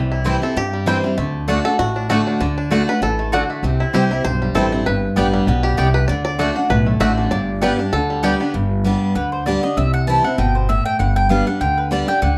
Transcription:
Already playing: C2 C3 E3 G3
0.12 E4
0.24 E3 G3 C4 E4 C5 G5
0.42 C4 E4 A4
0.56 G2 G4
0.73 G3
0.86 E3 G3 C4 E4 C5 G5
1.03 G3 C4 E4
1.18 D2 D3 A3
1.48 D3 A3 D4 F#4 D5 F#5
1.65 D4 F#4 A4
1.79 A1 A2 F#4
1.96 D4
2.09 D3 A3 D4 F#4 A4 D5 F#5
2.27 D4
2.40 D2 D3
2.58 D4
2.71 D3 A3 D4 F#4 D5 F#5
2.87 D4 F#4 B4
3.02 A1 E3 A4
3.19 A3
3.32 D3 A3 F#4 D5 F#5
3.50 A3
3.63 C2 C3 C4
3.80 E4
3.93 C2 E3 G3 C4 E4 G4 C5 G5
4.11 C4 E4
4.25 B1 G2 C5
4.42 G3
4.55 A1 E3 G3 C4 E4 A4 C5 G5
4.72 C4 E4
4.86 G1 G2 B4
5.16 A1 G3 B3 D4 G4 D5 G5
5.34 G3
5.47 B1 B2 B3
5.63 G4
5.77 C2 C3 B3 G4 D5 G5
5.94 B4
6.08 D2 D3 D5
6.25 D5
6.39 D3 A3 D4 F#4 D5 F#5
6.56 D4 F#4
6.70 B1 A2 B4
6.86 A3
7.00 A1 D3 A3 D4 F#4 D5 E5 F#5
7.18 D4
7.31 G1 G2 D5
7.61 G3 B3 D4 G4 B4 D5 G5
7.78 D4 G4
7.93 D2 D3 A4
8.10 G3
8.23 G3 B3 D4 G4 D5 G5
8.40 B3 D4 G4
8.54 G1 G2
8.84 G3 B3 D4 G4
9.15 D2 D3 B4
9.32 C5
9.46 G3 B3 D4 G4 D5
9.63 D4 G4 D#5
9.77 C2 C3 E5
9.94 F#5
10.07 E3 G3 C4 E4 A5
10.24 C4 E4 F#5
10.38 G1 B2 G5
10.55 C5
10.69 A2 E5
10.86 G5
10.99 G1 G2 F#5
11.16 G5
11.29 G3 B3 D4 G4 F5
11.47 D4 G4 F#5
11.61 D2 D3 G5
11.78 B4
11.91 G3 B3 D4 G4 D5
12.08 D4 G4 G5
12.22 D2 D3 F#5

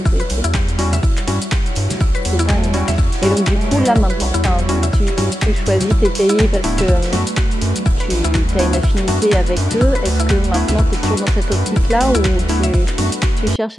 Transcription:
Already playing: G3 E4 F#4 C#5
0.05 E1 E4, kick, closed hi-hat, shaker
0.20 B4, closed hi-hat, shaker
0.29 B1, closed hi-hat, open hi-hat
0.44 E2 E4, closed hi-hat, shaker
0.54 G4, kick, snare, clap, closed hi-hat, high conga, shaker
0.69 closed hi-hat, shaker
0.79 G3 C#4 E4 F#4, closed hi-hat, open hi-hat
0.93 E5, closed hi-hat, low conga, shaker
1.03 E4, kick, closed hi-hat, shaker
1.17 clap, closed hi-hat, shaker
1.27 G2 G3 C#4 E4 F#4, closed hi-hat, open hi-hat, high conga
1.42 closed hi-hat, shaker
1.52 G4, kick, snare, clap, closed hi-hat, shaker
1.66 closed hi-hat, shaker
1.75 G2, closed hi-hat, open hi-hat
1.90 snare, closed hi-hat, high conga, low conga, shaker
2.00 B1 E4, kick, closed hi-hat, shaker
2.15 B4, closed hi-hat, shaker
2.25 E2, closed hi-hat, open hi-hat
2.39 E4, closed hi-hat, shaker
2.49 G4, kick, snare, clap, closed hi-hat, high conga, shaker
2.64 closed hi-hat, shaker
2.73 G3 C#4 E4 F#4, closed hi-hat, open hi-hat
2.88 E2 E5, snare, closed hi-hat, low conga, shaker
2.98 E2 E4, kick, closed hi-hat, shaker
3.12 snare, closed hi-hat, shaker
3.22 G2 G3 C#4 E4 F#4, snare, closed hi-hat, open hi-hat, high conga
3.37 closed hi-hat, shaker
3.46 G4, kick, snare, clap, closed hi-hat, shaker
3.61 closed hi-hat, shaker
3.71 G2, closed hi-hat, open hi-hat
3.85 closed hi-hat, high conga, shaker
3.96 E1 E4, kick, closed hi-hat, shaker
4.10 B4, closed hi-hat, shaker
4.20 B1, closed hi-hat, open hi-hat
4.34 E2 E4, closed hi-hat, shaker
4.44 G4, kick, snare, clap, closed hi-hat, high conga, shaker
4.59 closed hi-hat, shaker
4.69 G3 C#4 E4 F#4, closed hi-hat, open hi-hat
4.83 E5, closed hi-hat, low conga, shaker
4.93 E4, kick, closed hi-hat, shaker
5.07 clap, closed hi-hat, shaker
5.17 G2 G3 C#4 E4 F#4, closed hi-hat, open hi-hat, high conga
5.32 closed hi-hat, shaker
5.41 G4, kick, snare, clap, closed hi-hat, shaker
5.56 closed hi-hat, shaker
5.66 G2, closed hi-hat, open hi-hat
5.80 snare, closed hi-hat, high conga, low conga, shaker
5.90 E4, kick, closed hi-hat, shaker
6.05 B4, closed hi-hat, shaker
6.15 closed hi-hat, open hi-hat
6.29 E4, closed hi-hat, shaker
6.39 G4, kick, snare, clap, closed hi-hat, high conga, shaker
6.54 closed hi-hat, shaker
6.64 D1 A3 B3 D4 E4 F#4 B4, closed hi-hat, open hi-hat
6.78 E5, snare, closed hi-hat, low conga, shaker
6.88 D2 E4, kick, closed hi-hat, shaker
7.03 snare, closed hi-hat, shaker
7.12 F#2 A3 B3 D4 F#4, snare, closed hi-hat, open hi-hat, high conga
7.27 closed hi-hat, shaker
7.36 F#4, kick, snare, clap, closed hi-hat, shaker
7.51 closed hi-hat, shaker
7.62 F#2, closed hi-hat, open hi-hat
7.75 closed hi-hat, high conga, shaker
7.86 D1 E4, kick, closed hi-hat, shaker
8.00 B4, closed hi-hat, shaker
8.10 A1, closed hi-hat, open hi-hat
8.24 D2 E4, closed hi-hat, shaker
8.35 F#4, kick, snare, clap, closed hi-hat, high conga, shaker
8.49 closed hi-hat, shaker
8.59 A3 B3 D4 E4, closed hi-hat, open hi-hat
8.73 E5, closed hi-hat, low conga, shaker
8.83 E4, kick, closed hi-hat, shaker
8.97 clap, closed hi-hat, shaker
9.08 F#2 A3 B3 D4 F#4, closed hi-hat, open hi-hat, high conga
9.22 closed hi-hat, shaker
9.32 F#4, kick, snare, clap, closed hi-hat, shaker
9.46 closed hi-hat, shaker
9.57 F#2, closed hi-hat, open hi-hat
9.70 snare, closed hi-hat, high conga, low conga, shaker
9.81 A1 E4, kick, closed hi-hat, shaker
9.95 B4, closed hi-hat, shaker
10.05 D2, closed hi-hat, open hi-hat
10.20 E4, closed hi-hat, shaker
10.30 F#4, kick, snare, clap, closed hi-hat, high conga, shaker
10.44 closed hi-hat, shaker
10.54 A3 B3 D4 E4, closed hi-hat, open hi-hat
10.68 D2 E5, snare, closed hi-hat, low conga, shaker
10.78 D2 E4, kick, closed hi-hat, shaker
10.92 snare, closed hi-hat, shaker
11.03 F#2 A3 B3 D4 F#4, snare, closed hi-hat, open hi-hat, high conga
11.17 closed hi-hat, shaker
11.27 F#4, kick, snare, clap, closed hi-hat, shaker
11.42 closed hi-hat, shaker
11.51 F#2, closed hi-hat, open hi-hat
11.66 closed hi-hat, high conga, shaker
11.76 D1 E4, kick, closed hi-hat, shaker
11.90 B4, closed hi-hat, shaker
12.01 A1, closed hi-hat, open hi-hat
12.15 D2 E4, closed hi-hat, shaker
12.24 F#4, kick, snare, clap, closed hi-hat, high conga, shaker
12.39 closed hi-hat, shaker
12.48 A3 B3 D4 E4, closed hi-hat, open hi-hat
12.63 E5, closed hi-hat, low conga, shaker
12.74 E4, kick, closed hi-hat, shaker
12.88 clap, closed hi-hat, shaker
12.98 F#2 A3 B3 D4 F#4, closed hi-hat, open hi-hat, high conga
13.12 closed hi-hat, shaker
13.22 F#4, kick, snare, clap, closed hi-hat, shaker
13.37 closed hi-hat, shaker
13.47 F#2, closed hi-hat, open hi-hat

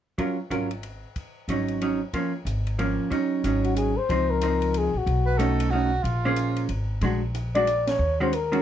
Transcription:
0.18 F#3 C#4 F4 A#4, kick, ride
0.50 G#1 F#3 C#4 F4 A#4, hi-hat pedal, ride
0.71 ride
0.83 ride
1.16 kick, ride
1.48 G#1 F#3 C#4 D#4, hi-hat pedal, ride
1.68 ride
1.81 F#3 C#4 D#4, ride
2.13 F3 A#3 C#4, kick, ride
2.45 G#1, hi-hat pedal, ride
2.67 ride
2.79 F3 A#3 C#4, ride
3.10 F#3 C#4 D#4, kick, ride
3.44 G#1 F#3 C#4 D#4, hi-hat pedal, ride
3.64 F#4, ride
3.77 G#4, hi-hat pedal, ride
3.97 C5
4.09 C#2 F3 C4 D#4, kick, ride
4.30 A#4
4.41 F3 C4 D#4, hi-hat pedal, ride
4.62 ride
4.74 G#4, ride
4.94 A#1 F#4
5.06 B1, kick, ride
5.26 B4
5.38 A3 C#4 D#4 A4, hi-hat pedal, ride
5.60 ride
5.70 A3 C#4 D#4 F#4
6.03 A#1 F4, kick, ride
6.25 A#3 C#4 G#4 C5
6.36 hi-hat pedal, ride
6.57 ride
6.69 G#1, ride
7.01 A#1 G#3 D4 F#4, kick, ride
7.35 hi-hat pedal, ride
7.55 G#3 D4 F#4 D5, ride
7.67 hi-hat pedal, ride
7.87 C#5, snare, ride
7.99 D#2
8.20 D#3 G#3 C#4 F#4 C5
8.33 A#4, hi-hat pedal, ride
8.52 D#3 G#3 C#4 F#4, ride

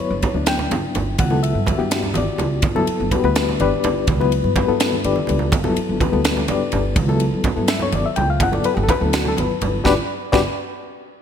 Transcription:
Already playing: F#3 B3 E4 B4
0.00 C#5
0.10 G1
0.22 kick, ride, low conga
0.34 D2 F#3 B3 D4 E4
0.46 G5, snare, ride
0.59 low conga
0.71 G1, ride, high conga, low conga
0.85 low conga
0.95 G1, ride, low conga
1.18 C#2 F#5, kick, ride, high conga
1.30 F#3 B3 E4 A4, low conga
1.43 E5, ride
1.55 G2
1.66 kick, ride, high conga, low conga
1.78 G2 B3 E4 F#4 G4
1.91 snare, ride
2.03 low conga
2.14 G1 D5, ride, high conga, low conga
2.28 low conga
2.38 C#2, ride, low conga
2.62 G1, kick, ride, high conga
2.75 F#3 B3 E4 A4, low conga
2.87 muted upright bass stroke, ride
3.00 G1
3.11 B3 F#4 G4 B4, kick, ride, low conga
3.24 D2 G3 B3 E4 B4
3.35 snare, ride
3.48 low conga
3.60 G1 D4 G4 B4 D5, ride, high conga, low conga
3.84 G1, ride, low conga
4.07 C#2, kick, ride, high conga
4.20 F#3 B3 E4 B4, low conga
4.32 ride, low conga
4.44 G2, low conga
4.56 B3 F#4 G4 B4, kick, ride, high conga, low conga
4.67 G2 G3 B3 E4 A4
4.80 snare, ride
4.92 high conga
5.04 G1 D4 G4 B4 D5, ride, high conga
5.16 high conga
5.27 C#2, ride, low conga
5.39 low conga
5.52 G1, kick, ride, high conga
5.64 F#3 B3 E4 A4, low conga
5.76 muted upright bass stroke, ride
5.89 G1
6.01 B3 F#4 G4 B4, kick, ride, high conga, low conga
6.12 D2 G3 B3 E4 A4
6.24 snare, ride
6.37 low conga
6.48 G1 D4 G4 B4 D5, ride, high conga, low conga
6.72 G1, ride, low conga
6.96 C#2, kick, ride, high conga
7.08 F#3 B3 E4 A4, low conga
7.20 ride
7.33 G2
7.44 kick, ride, high conga, low conga
7.56 G2 F#3 B3 E4 A4
7.68 E5, snare, ride
7.79 C#5, low conga
7.92 G1 D5, ride, high conga, low conga
8.05 E5, low conga
8.16 C#2 G5, ride, low conga
8.30 F5
8.40 G1 F#5, kick, ride, high conga
8.51 F#3 B3 E4 A4 D5, low conga
8.64 B4, muted upright bass stroke, ride
8.74 G1 G4
8.83 A4
8.89 B4, kick, ride, high conga, low conga
9.00 D2 F#3 B3 E4 A4
9.05 D4
9.13 F#4, snare, ride
9.25 A4, low conga
9.37 G1 B4, ride, high conga, low conga
9.49 low conga
9.61 G1, ride, low conga
9.84 G1 D4 F#4 G4 B4 D5, kick, snare, low conga
10.32 G1 D4 F#4 G4 B4 D5, kick, snare, low conga

